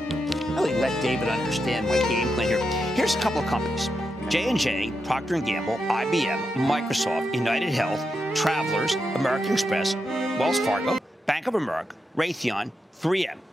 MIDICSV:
0, 0, Header, 1, 5, 480
1, 0, Start_track
1, 0, Key_signature, -2, "minor"
1, 0, Tempo, 385852
1, 841, Time_signature, 3, 2, 24, 8
1, 3722, Tempo, 399202
1, 7562, Tempo, 387847
1, 13498, End_track
2, 0, Start_track
2, 0, Title_t, "Violin"
2, 0, Program_c, 0, 40
2, 0, Note_on_c, 0, 75, 66
2, 346, Note_off_c, 0, 75, 0
2, 352, Note_on_c, 0, 72, 64
2, 827, Note_off_c, 0, 72, 0
2, 842, Note_on_c, 0, 75, 80
2, 1782, Note_off_c, 0, 75, 0
2, 1800, Note_on_c, 0, 72, 73
2, 2738, Note_off_c, 0, 72, 0
2, 2749, Note_on_c, 0, 69, 66
2, 3222, Note_off_c, 0, 69, 0
2, 3229, Note_on_c, 0, 78, 81
2, 3703, Note_off_c, 0, 78, 0
2, 3711, Note_on_c, 0, 75, 76
2, 4182, Note_on_c, 0, 70, 66
2, 4200, Note_off_c, 0, 75, 0
2, 5147, Note_on_c, 0, 74, 52
2, 5165, Note_off_c, 0, 70, 0
2, 6369, Note_off_c, 0, 74, 0
2, 6610, Note_on_c, 0, 79, 52
2, 6853, Note_on_c, 0, 82, 47
2, 6871, Note_off_c, 0, 79, 0
2, 7096, Note_on_c, 0, 79, 50
2, 7114, Note_off_c, 0, 82, 0
2, 7325, Note_on_c, 0, 82, 51
2, 7343, Note_off_c, 0, 79, 0
2, 7562, Note_off_c, 0, 82, 0
2, 7568, Note_on_c, 0, 79, 44
2, 7801, Note_on_c, 0, 82, 45
2, 7819, Note_off_c, 0, 79, 0
2, 8040, Note_off_c, 0, 82, 0
2, 8048, Note_on_c, 0, 82, 50
2, 8295, Note_on_c, 0, 79, 49
2, 8314, Note_off_c, 0, 82, 0
2, 8540, Note_on_c, 0, 82, 49
2, 8558, Note_off_c, 0, 79, 0
2, 8786, Note_on_c, 0, 79, 46
2, 8805, Note_off_c, 0, 82, 0
2, 9017, Note_off_c, 0, 79, 0
2, 9024, Note_on_c, 0, 82, 48
2, 9266, Note_on_c, 0, 79, 47
2, 9285, Note_off_c, 0, 82, 0
2, 9493, Note_off_c, 0, 79, 0
2, 9501, Note_on_c, 0, 82, 55
2, 9746, Note_on_c, 0, 79, 57
2, 9765, Note_off_c, 0, 82, 0
2, 9969, Note_on_c, 0, 82, 52
2, 9988, Note_off_c, 0, 79, 0
2, 10223, Note_on_c, 0, 79, 54
2, 10241, Note_off_c, 0, 82, 0
2, 10451, Note_off_c, 0, 79, 0
2, 10459, Note_on_c, 0, 82, 49
2, 10706, Note_on_c, 0, 79, 48
2, 10724, Note_off_c, 0, 82, 0
2, 10939, Note_off_c, 0, 79, 0
2, 10948, Note_on_c, 0, 79, 53
2, 11184, Note_on_c, 0, 75, 54
2, 11202, Note_off_c, 0, 79, 0
2, 11425, Note_on_c, 0, 79, 51
2, 11444, Note_off_c, 0, 75, 0
2, 11665, Note_on_c, 0, 75, 56
2, 11683, Note_off_c, 0, 79, 0
2, 11898, Note_off_c, 0, 75, 0
2, 11909, Note_on_c, 0, 79, 59
2, 12149, Note_on_c, 0, 75, 53
2, 12168, Note_off_c, 0, 79, 0
2, 12379, Note_off_c, 0, 75, 0
2, 12388, Note_on_c, 0, 72, 60
2, 12611, Note_on_c, 0, 75, 63
2, 12629, Note_off_c, 0, 72, 0
2, 12845, Note_on_c, 0, 72, 60
2, 12864, Note_off_c, 0, 75, 0
2, 13079, Note_on_c, 0, 75, 68
2, 13097, Note_off_c, 0, 72, 0
2, 13318, Note_off_c, 0, 75, 0
2, 13326, Note_on_c, 0, 72, 59
2, 13498, Note_off_c, 0, 72, 0
2, 13498, End_track
3, 0, Start_track
3, 0, Title_t, "Violin"
3, 0, Program_c, 1, 40
3, 2, Note_on_c, 1, 62, 78
3, 365, Note_on_c, 1, 63, 91
3, 384, Note_off_c, 1, 62, 0
3, 842, Note_on_c, 1, 72, 102
3, 861, Note_off_c, 1, 63, 0
3, 1076, Note_off_c, 1, 72, 0
3, 1084, Note_on_c, 1, 69, 88
3, 1322, Note_on_c, 1, 67, 83
3, 1341, Note_off_c, 1, 69, 0
3, 1559, Note_on_c, 1, 70, 99
3, 1578, Note_off_c, 1, 67, 0
3, 1808, Note_on_c, 1, 69, 85
3, 1827, Note_off_c, 1, 70, 0
3, 2052, Note_on_c, 1, 67, 91
3, 2070, Note_off_c, 1, 69, 0
3, 2281, Note_off_c, 1, 67, 0
3, 2288, Note_on_c, 1, 72, 124
3, 2533, Note_on_c, 1, 70, 99
3, 2552, Note_off_c, 1, 72, 0
3, 2770, Note_on_c, 1, 69, 92
3, 2788, Note_off_c, 1, 70, 0
3, 3004, Note_off_c, 1, 69, 0
3, 3010, Note_on_c, 1, 72, 100
3, 3246, Note_on_c, 1, 70, 84
3, 3264, Note_off_c, 1, 72, 0
3, 3495, Note_on_c, 1, 69, 84
3, 3514, Note_off_c, 1, 70, 0
3, 3730, Note_on_c, 1, 70, 98
3, 3748, Note_off_c, 1, 69, 0
3, 3964, Note_on_c, 1, 69, 85
3, 3982, Note_off_c, 1, 70, 0
3, 4208, Note_on_c, 1, 67, 84
3, 4226, Note_off_c, 1, 69, 0
3, 4432, Note_off_c, 1, 67, 0
3, 4439, Note_on_c, 1, 70, 73
3, 4668, Note_off_c, 1, 70, 0
3, 4673, Note_on_c, 1, 67, 64
3, 4768, Note_off_c, 1, 67, 0
3, 4918, Note_on_c, 1, 67, 64
3, 5014, Note_off_c, 1, 67, 0
3, 5159, Note_on_c, 1, 63, 71
3, 5651, Note_on_c, 1, 62, 52
3, 5669, Note_off_c, 1, 63, 0
3, 6376, Note_off_c, 1, 62, 0
3, 6618, Note_on_c, 1, 74, 61
3, 7083, Note_on_c, 1, 79, 70
3, 7101, Note_off_c, 1, 74, 0
3, 7317, Note_on_c, 1, 81, 72
3, 7335, Note_off_c, 1, 79, 0
3, 7556, Note_on_c, 1, 82, 64
3, 7574, Note_off_c, 1, 81, 0
3, 8032, Note_off_c, 1, 82, 0
3, 8040, Note_on_c, 1, 79, 69
3, 8165, Note_on_c, 1, 77, 62
3, 8184, Note_off_c, 1, 79, 0
3, 8530, Note_on_c, 1, 79, 61
3, 8548, Note_off_c, 1, 77, 0
3, 9254, Note_off_c, 1, 79, 0
3, 9500, Note_on_c, 1, 75, 64
3, 9945, Note_off_c, 1, 75, 0
3, 9985, Note_on_c, 1, 79, 67
3, 10079, Note_off_c, 1, 79, 0
3, 10219, Note_on_c, 1, 81, 82
3, 10462, Note_on_c, 1, 82, 75
3, 10480, Note_off_c, 1, 81, 0
3, 10925, Note_off_c, 1, 82, 0
3, 10932, Note_on_c, 1, 79, 79
3, 11039, Note_off_c, 1, 79, 0
3, 11047, Note_on_c, 1, 77, 67
3, 11412, Note_on_c, 1, 79, 66
3, 11431, Note_off_c, 1, 77, 0
3, 12132, Note_off_c, 1, 79, 0
3, 12367, Note_on_c, 1, 75, 76
3, 12813, Note_off_c, 1, 75, 0
3, 12851, Note_on_c, 1, 80, 82
3, 13083, Note_off_c, 1, 80, 0
3, 13095, Note_on_c, 1, 82, 74
3, 13189, Note_off_c, 1, 82, 0
3, 13334, Note_on_c, 1, 84, 90
3, 13498, Note_off_c, 1, 84, 0
3, 13498, End_track
4, 0, Start_track
4, 0, Title_t, "Cello"
4, 0, Program_c, 2, 42
4, 122, Note_on_c, 2, 39, 59
4, 218, Note_off_c, 2, 39, 0
4, 360, Note_on_c, 2, 39, 73
4, 456, Note_off_c, 2, 39, 0
4, 597, Note_on_c, 2, 39, 56
4, 694, Note_off_c, 2, 39, 0
4, 839, Note_on_c, 2, 36, 77
4, 1264, Note_off_c, 2, 36, 0
4, 1318, Note_on_c, 2, 36, 75
4, 1742, Note_off_c, 2, 36, 0
4, 1797, Note_on_c, 2, 36, 73
4, 2221, Note_off_c, 2, 36, 0
4, 2274, Note_on_c, 2, 38, 89
4, 2698, Note_off_c, 2, 38, 0
4, 2755, Note_on_c, 2, 38, 76
4, 3181, Note_off_c, 2, 38, 0
4, 3239, Note_on_c, 2, 38, 74
4, 3666, Note_off_c, 2, 38, 0
4, 3724, Note_on_c, 2, 39, 76
4, 5104, Note_off_c, 2, 39, 0
4, 5152, Note_on_c, 2, 38, 52
4, 6347, Note_off_c, 2, 38, 0
4, 6609, Note_on_c, 2, 62, 82
4, 7054, Note_off_c, 2, 62, 0
4, 7090, Note_on_c, 2, 67, 85
4, 7322, Note_off_c, 2, 67, 0
4, 7329, Note_on_c, 2, 69, 80
4, 7560, Note_on_c, 2, 70, 88
4, 7579, Note_off_c, 2, 69, 0
4, 8037, Note_off_c, 2, 70, 0
4, 8044, Note_on_c, 2, 67, 89
4, 8093, Note_off_c, 2, 67, 0
4, 8162, Note_on_c, 2, 65, 61
4, 8261, Note_off_c, 2, 65, 0
4, 8532, Note_on_c, 2, 67, 82
4, 9240, Note_off_c, 2, 67, 0
4, 9492, Note_on_c, 2, 63, 82
4, 9973, Note_on_c, 2, 67, 91
4, 9991, Note_off_c, 2, 63, 0
4, 10213, Note_on_c, 2, 69, 81
4, 10232, Note_off_c, 2, 67, 0
4, 10454, Note_on_c, 2, 70, 100
4, 10473, Note_off_c, 2, 69, 0
4, 10937, Note_on_c, 2, 67, 92
4, 10956, Note_off_c, 2, 70, 0
4, 11052, Note_off_c, 2, 67, 0
4, 11059, Note_on_c, 2, 65, 75
4, 11418, Note_on_c, 2, 67, 93
4, 11436, Note_off_c, 2, 65, 0
4, 12134, Note_off_c, 2, 67, 0
4, 12376, Note_on_c, 2, 63, 95
4, 12851, Note_on_c, 2, 68, 114
4, 12869, Note_off_c, 2, 63, 0
4, 13090, Note_on_c, 2, 70, 84
4, 13109, Note_off_c, 2, 68, 0
4, 13325, Note_on_c, 2, 72, 103
4, 13343, Note_off_c, 2, 70, 0
4, 13498, Note_off_c, 2, 72, 0
4, 13498, End_track
5, 0, Start_track
5, 0, Title_t, "Viola"
5, 0, Program_c, 3, 41
5, 125, Note_on_c, 3, 51, 51
5, 220, Note_off_c, 3, 51, 0
5, 362, Note_on_c, 3, 51, 53
5, 458, Note_off_c, 3, 51, 0
5, 606, Note_on_c, 3, 51, 52
5, 701, Note_off_c, 3, 51, 0
5, 1078, Note_on_c, 3, 51, 54
5, 1550, Note_off_c, 3, 51, 0
5, 1564, Note_on_c, 3, 51, 63
5, 2027, Note_off_c, 3, 51, 0
5, 2035, Note_on_c, 3, 51, 55
5, 2266, Note_off_c, 3, 51, 0
5, 2274, Note_on_c, 3, 54, 62
5, 2506, Note_off_c, 3, 54, 0
5, 2513, Note_on_c, 3, 54, 64
5, 2986, Note_off_c, 3, 54, 0
5, 3002, Note_on_c, 3, 54, 54
5, 3471, Note_off_c, 3, 54, 0
5, 3478, Note_on_c, 3, 54, 55
5, 3717, Note_off_c, 3, 54, 0
5, 3726, Note_on_c, 3, 55, 58
5, 4162, Note_off_c, 3, 55, 0
5, 4192, Note_on_c, 3, 55, 57
5, 4654, Note_off_c, 3, 55, 0
5, 4661, Note_on_c, 3, 55, 51
5, 5139, Note_off_c, 3, 55, 0
5, 5157, Note_on_c, 3, 55, 46
5, 5634, Note_off_c, 3, 55, 0
5, 5648, Note_on_c, 3, 55, 47
5, 6132, Note_on_c, 3, 54, 39
5, 6150, Note_off_c, 3, 55, 0
5, 6373, Note_off_c, 3, 54, 0
5, 6612, Note_on_c, 3, 55, 61
5, 7032, Note_off_c, 3, 55, 0
5, 7087, Note_on_c, 3, 55, 58
5, 7506, Note_off_c, 3, 55, 0
5, 7562, Note_on_c, 3, 55, 61
5, 7990, Note_off_c, 3, 55, 0
5, 8056, Note_on_c, 3, 58, 72
5, 8480, Note_off_c, 3, 58, 0
5, 8536, Note_on_c, 3, 58, 53
5, 8961, Note_off_c, 3, 58, 0
5, 9015, Note_on_c, 3, 58, 58
5, 9438, Note_off_c, 3, 58, 0
5, 9499, Note_on_c, 3, 51, 64
5, 9921, Note_off_c, 3, 51, 0
5, 9969, Note_on_c, 3, 51, 59
5, 10394, Note_off_c, 3, 51, 0
5, 10455, Note_on_c, 3, 51, 62
5, 10876, Note_off_c, 3, 51, 0
5, 10934, Note_on_c, 3, 55, 68
5, 11355, Note_off_c, 3, 55, 0
5, 11410, Note_on_c, 3, 55, 73
5, 11834, Note_off_c, 3, 55, 0
5, 11901, Note_on_c, 3, 55, 76
5, 12318, Note_off_c, 3, 55, 0
5, 12372, Note_on_c, 3, 60, 77
5, 12792, Note_off_c, 3, 60, 0
5, 12853, Note_on_c, 3, 60, 77
5, 13272, Note_off_c, 3, 60, 0
5, 13328, Note_on_c, 3, 60, 81
5, 13498, Note_off_c, 3, 60, 0
5, 13498, End_track
0, 0, End_of_file